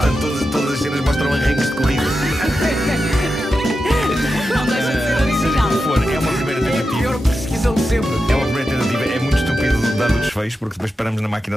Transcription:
<<
  \new Staff \with { instrumentName = "Lead electric guitar" } { \time 4/4 \key d \mixolydian \tempo 4 = 116 c''16 d''8. e''16 d''8. g''4. fis''8~ | fis''2 d''8. b'8. ees''8 | g''16 a''8. g''4 ees''4. e''8 | e''4. r2 des''8 |
c''16 d''8. e''16 d''8. g''2 | }
  \new Staff \with { instrumentName = "Clean electric guitar" } { \time 4/4 \key d \mixolydian r1 | r1 | r1 | r1 |
<g' c'' d''>8 r16 <g' c'' e''>16 r16 <g' c'' d''>16 <g' c'' d''>16 r8. <g' c'' d''>8 r16 <g' c'' d''>16 <b fis' a'>8 | }
  \new Staff \with { instrumentName = "Tine electric piano" } { \time 4/4 \key d \mixolydian << { r1 | r1 | r1 | r2 <b' e''>8 <cis'' g''>16 <e'' a''>8 r8. |
r1 | } \\ { <a c' d' g' c''>8 r8 <a c' d' g' c''>8 r8 <a c' d' g' c''>8 r8 <a c' d' g' c''>8 <a d' fis' g' b'>8~ | <a d' fis' g' b'>8 r8 <a d' fis' g' b'>8 r8 <a d' fis' g' b'>8 r8 <a d' fis' g' b'>8 <a c' ees' g' c''>8~ | <a c' ees' g' c''>8 r8 <a c' ees' g' c''>8 r8 <a c' ees' g' c''>8 r8 <a c' ees' g' c''>8 <a cis' e' g' b' cis''>8~ | <a cis' e' g' b' cis''>8 r8 <a cis' e' g' cis''>8 r4. <bes ees' f' g' des''>8 r8 |
<c' d' g' a' d''>8 r8 <c' d' g' a' d''>8 r8 <c' d' g' a' d''>8 r8 <c' d' g' a' d''>8 <b fis' g' a' d''>8 | } >> }
  \new Staff \with { instrumentName = "Slap bass" } { \clef bass \time 4/4 \key d \mixolydian d,8 r16 d,16 r8 fis,8 e,8 d,8 d16 r16 g,,16 d,16 | g,,8 r16 g,,16 b,,8 a,,8 g,,8 g,8 g,16 r16 g,,16 d,16 | g,,8 r16 g,,16 r8 b,,8 a,,8 g,,8 g,16 r16 a,,16 e,,16 | a,,8 r16 a,,16 r8 cis,8 b,,8 a,,8 ees,16 des,16 f,16 a,,16 |
d,8 r16 d,16 r8 fis,8 e,8 d,8 r8 g,,8 | }
  \new DrumStaff \with { instrumentName = "Drums" } \drummode { \time 4/4 <cymc bd>16 <cymr sn>16 cymr16 <cymr sn>16 <cymr sn>16 cymr16 cymr16 <cymr sn>16 <bd cymr>16 cymr16 cymr16 <bd cymr>16 <cymr sn>16 cymr16 <cymc bd>16 cymr16 | <hhp cymr>16 cymr16 cymr16 <cymr sn>16 <cymr sn>8 cymr16 <cymr sn>16 <bd cymr>16 cymr16 cymr16 <bd cymr>16 <cymr sn>16 cymr16 <hho bd cymr>16 cymr16 | <hhp cymr>16 <cymr sn>16 cymr16 cymr16 <cymr sn>16 cymr16 cymr16 <cymr sn>16 <bd cymr>16 cymr16 cymr16 <bd cymr>16 <cymr sn>16 cymr16 <hho bd cymr>16 cymr16 | <hhp cymr>16 <cymr sn>16 cymr16 <cymr sn>16 <cymr sn>16 cymr16 <hho cymr>16 <cymr sn>16 <hhp bd cymr>16 cymr16 cymr16 <bd cymr>16 <cymr sn>16 <bd cymr>16 <hho cymr>16 cymr16 |
<hhp bd cymr>16 <cymr sn>16 cymr16 cymr16 <cymr sn>16 cymr16 cymr16 <cymr sn>16 <bd cymr>16 cymr16 cymr16 <bd cymr>16 <cymr sn>8 <cymc bd>16 cymr16 | }
>>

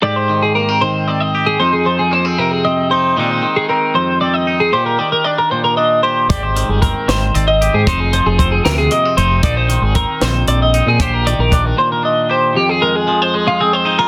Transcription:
<<
  \new Staff \with { instrumentName = "Clean electric guitar" } { \time 6/8 \key f \dorian \tempo 4. = 77 d''16 c''8 aes'16 bes'8 c''8 d''16 ees''8 aes'16 | c''16 aes'16 c''16 aes'16 c''16 aes'16 bes'16 aes'16 ees''8 c''8 | d''16 c''8 aes'16 bes'8 c''8 d''16 ees''8 aes'16 | c''16 bes'16 d''16 bes'16 d''16 bes'16 c''16 bes'16 ees''8 c''8 |
d''16 c''8 aes'16 bes'8 c''8 d''16 ees''8 aes'16 | c''16 aes'16 c''16 aes'16 c''16 aes'16 bes'16 aes'16 ees''8 c''8 | d''16 c''8 aes'16 bes'8 c''8 d''16 ees''8 aes'16 | c''16 bes'16 d''16 bes'16 d''16 bes'16 c''16 bes'16 ees''8 c''8 |
g'16 aes'16 bes'16 aes'8 c''16 aes'16 f'16 aes'16 c''8 bes'16 | }
  \new Staff \with { instrumentName = "Clean electric guitar" } { \time 6/8 \key f \dorian << { g'4 bes16 c'8. c'8 g'8 | ees'4 bes16 c'8. c'8 ees'8 | <ees aes c' ees'>4 c'4 c'8 ees'8 | g'4 d'4 d'8 g'8 |
g'4 c'4 c'8 g'8 | ees'4 c'4 bes16 c'16 ees'8 | ees'4 c'4 c'8 ees'8 | g'4 d'4 d'8 g'8 |
r8 aes4 aes8 c'8 ees'16 f'16 | } \\ { aes,8 ees4 ees4. | f,8 f4 c4. | bes,8 ees4 f,4. | bes,8 ees4 bes,4. |
aes,8 ees4 ees4. | f,8 f4 c4. | bes,8 ees4 f,4. | bes,8 ees4 bes,4. |
f,4 f2 | } >> }
  \new Staff \with { instrumentName = "Fingered electric bass" } { \clef bass \time 6/8 \key f \dorian r2. | r2. | r2. | r2. |
aes,,8. g,,8 r16 aes,,8 aes,,8. aes,16 | f,,8. f,,8. d,8 r8 f,,8 | bes,,8. aes,,8 r16 bes,,8 bes,,8. bes,16 | bes,,8. bes,,8. r4. |
r2. | }
  \new DrumStaff \with { instrumentName = "Drums" } \drummode { \time 6/8 r4. r4. | r4. r4. | r4. r4. | r4. r4. |
<hh bd>8 hh8 <hh bd>8 <hh sn>8 hh8 hh8 | <hh bd>8 hh8 <hh bd>8 <hh sn>8 hh8 hh8 | <hh bd>8 hh8 <hh bd>8 <hh sn>8 hh8 hh8 | <hh bd>8 hh8 <hh bd>8 r4. |
r4. r4. | }
>>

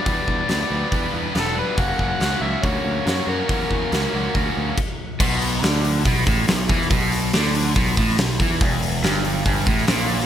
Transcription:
<<
  \new Staff \with { instrumentName = "Harmonica" } { \time 4/4 \key b \minor \tempo 4 = 140 d''2~ d''8 r8 a'8 b'8 | fis''4. e''8 cis''4. ais'8~ | ais'2~ ais'8 r4. | r1 |
r1 | r1 | }
  \new Staff \with { instrumentName = "Overdriven electric guitar" } { \time 4/4 \key b \minor <g b d' g' b'>4 <g b d' g' b'>8 <g b d' g' b'>8 <g b d' g' b'>4 <g b d' g' b'>8 <g b d' g' b'>8 | <fis ais cis' fis'>4 <fis ais cis' fis'>8 <fis ais cis' fis'>8 <fis ais cis' fis'>4 <fis ais cis' fis'>8 <fis ais cis' fis'>8 | <fis ais cis' fis'>4 <fis ais cis' fis'>8 <fis ais cis' fis'>8 <fis ais cis' fis'>4 r4 | b,4 d4 b,8 a,8 b,8 e8 |
b,4 d4 b,8 a,8 b,8 e8 | e,4 g,4 g,8 a,8 bes,4 | }
  \new Staff \with { instrumentName = "Picked electric bass" } { \clef bass \time 4/4 \key b \minor e,8 e,8 d,8 d,8 e,8 e,8 e,,4 | fis,,8 fis,,8 cis,8 cis,8 d,8 d,8 fis,8 fis,8 | e,8 e,8 cis,8 cis,8 d,8 d,8 r4 | b,,4 d,4 b,,8 a,,8 b,,8 e,8 |
b,,4 d,4 b,,8 a,,8 b,,8 e,8 | e,,4 g,,4 g,,8 a,,8 bes,,4 | }
  \new DrumStaff \with { instrumentName = "Drums" } \drummode { \time 4/4 <hho bd>8 bd8 <hho sn>4 <hho bd>4 <hho sn>4 | <hho bd>8 bd8 <hho sn>4 <hho bd>4 <hho sn>4 | <hho bd>8 bd8 <hho sn>4 <hho bd>4 <cymc bd>4 | <cymc bd>8 hho8 <hho sn>8 hho8 <hho bd>8 <hho bd>8 <hho sn>8 <hho bd>16 sn16 |
<hho bd>8 hho8 <hho sn>8 hho8 <hho bd>8 <hho bd>16 sn16 <hho sn>8 <hho bd>8 | <hho bd>8 hho8 <hho sn>8 hho8 <hho bd>8 <hho bd>16 sn16 <hho sn>8 hho16 sn16 | }
>>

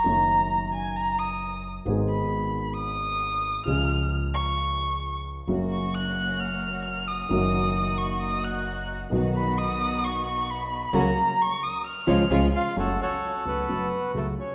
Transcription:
<<
  \new Staff \with { instrumentName = "Violin" } { \time 4/4 \key fis \major \tempo 4 = 132 ais''4. gis''8 ais''8 dis'''4 r8 | r8 b''4. dis'''2 | eis'''4 r8 cis'''2 r8 | r8 cis'''8 fis'''4 eis'''4 eis'''8 dis'''8~ |
dis'''4. cis'''8 dis'''8 fis'''4 r8 | r8 b''8 dis'''4 cis'''8 cis'''8 b''4 | ais''4 cis'''8 dis'''8 eis'''4. eis'8 | \key fis \minor cis'8 cis'4 b4. a8 cis'8 | }
  \new Staff \with { instrumentName = "Bandoneon" } { \time 4/4 \key fis \major << { r1 | r1 | r1 | r1 |
r1 | r1 | r2. r8 eis''8 | \key fis \minor cis''8 cis''4 b'4. a'8 cis''8 | } \\ { r1 | r1 | r1 | r1 |
r1 | r1 | r1 | <fis' a'>8 <fis' a'>4 fis'2 r8 | } >> }
  \new Staff \with { instrumentName = "String section" } { \time 4/4 \key fis \major r1 | r1 | r1 | <ais cis' fis'>1 |
<ais dis' fis'>1 | <b dis' fis'>1 | <ais cis' fis'>8 r2 <gis cis' eis'>8 <gis cis' eis'>8 r8 | \key fis \minor r1 | }
  \new Staff \with { instrumentName = "Grand piano" } { \clef bass \time 4/4 \key fis \major <fis, dis fis ais fis'>1 | <gis,, gis, dis gis b gis'>1 | <cis, cis eis gis cis' gis'>1 | <fis, cis fis ais fis'>1 |
<fis, dis fis ais fis'>1 | <b,, b, dis fis b fis'>1 | <cis fis ais>8 r2 <cis eis gis>8 <cis eis gis>8 r8 | \key fis \minor <fis, cis fis a fis'>8 r4 <cis, cis fis a fis'>8 <fis, cis fis a fis'>8 r8 <cis, cis fis a fis'>8 r8 | }
  \new Staff \with { instrumentName = "Upright bass" } { \clef bass \time 4/4 \key fis \major fis,,1 | gis,,1 | cis,1 | fis,,1 |
fis,,1 | b,,1 | cis,8 r2 cis,8 cis,8 r8 | \key fis \minor fis,,8 r4 cis,8 fis,,8 r8 cis,8 r8 | }
>>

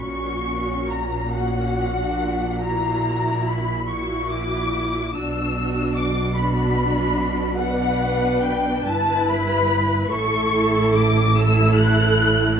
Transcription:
<<
  \new Staff \with { instrumentName = "Violin section" } { \time 6/8 \key fis \phrygian \tempo 4. = 48 cis'''4 ais''8 fis''4. | ais''4 b''8 cis'''8 d'''4 | e'''4 d'''8 b''4. | \key a \mixolydian fis''4 g''8 a''8 b''4 |
cis'''4 d'''8 e'''8 fis'''4 | }
  \new Staff \with { instrumentName = "Violin section" } { \time 6/8 \key fis \phrygian cis'''4 ais''8 fis''4. | ais''4 b''8 cis'''8 d'''4 | e'''4 d'''8 b''4. | \key a \mixolydian fis''4 g''8 a''8 b''4 |
cis'''4 d'''8 e'''8 fis'''4 | }
  \new Staff \with { instrumentName = "Viola section" } { \time 6/8 \key fis \phrygian << { fis'4. fis'4. | fis'4. fis'4. | fis'4. fis'4. | \key a \mixolydian b'4. b'4. |
a'4. a'4. | } \\ { cis'4. cis'8. d'8. | e'4. e'4. | d'4. d'4. | d'4. e'4. |
e'4. e'4. | } >> }
  \new Staff \with { instrumentName = "Cello section" } { \clef bass \time 6/8 \key fis \phrygian ais,2.~ | ais,2. | b,2.~ | \key a \mixolydian b,4. g,4. |
a,2. | }
  \new Staff \with { instrumentName = "Double bass section" } { \clef bass \time 6/8 \key fis \phrygian ais,,2.~ | ais,,2. | b,,2.~ | \key a \mixolydian b,,4. g,,4. |
a,,2. | }
>>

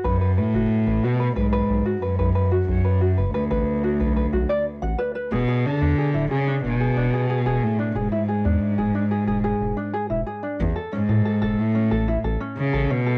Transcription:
<<
  \new Staff \with { instrumentName = "Ukulele" } { \time 4/4 \key b \dorian \tempo 4 = 91 b'16 b'16 b'16 fis'8 b'16 fis'16 b'16 b'16 b'8 fis'16 b'16 b'16 b'16 fis'16~ | fis'16 b'16 fis'16 b'16 b'16 b'8 fis'16 b'16 b'16 fis'16 d''16 r16 fis''16 b'16 b'16 | gis'16 gis'8 d'16 gis'16 e'16 gis'16 d'8 gis'16 d'16 gis'16 gis'16 gis'8 d'16 | gis'16 e'16 gis'16 d'8 gis'16 d'16 gis'16 gis'16 gis'8 d'16 gis'16 e'16 gis'16 d'16 |
r16 a'16 cis'16 a'16 a'16 a'8 cis'16 a'16 e'16 a'16 cis'8 a'16 cis'16 a'16 | }
  \new Staff \with { instrumentName = "Cello" } { \clef bass \time 4/4 \key b \dorian fis,8 a,4 b,8 gis,4 fis,4 | fis,4 d,2~ d,8 r8 | b,8 d4 cis8 b,4. a,8 | gis,2.~ gis,8 r8 |
e,8 gis,4 a,4 r8 cis8 b,8 | }
  \new Staff \with { instrumentName = "Analog synth bass" } { \clef bass \time 4/4 \key b \dorian b,,16 r8 fis,,16 r16 a,,16 r8 b,,8 b,,16 r8 b,,16 r8 | b,,16 r8 fis,,16 r16 a,,16 r8 b,,8 b,,16 r8 a,,16 r8 | e,,16 r8 e,16 r16 d,,16 r8 e,,8 e,,16 r8 e,,16 r8 | e,,16 r8 e,16 r16 d,,16 r8 e,,8 e,,16 r8 e,,16 r8 |
a,,16 r8 a,16 r16 e,,16 r8 a,,8 a,,16 r8 a,,16 r8 | }
>>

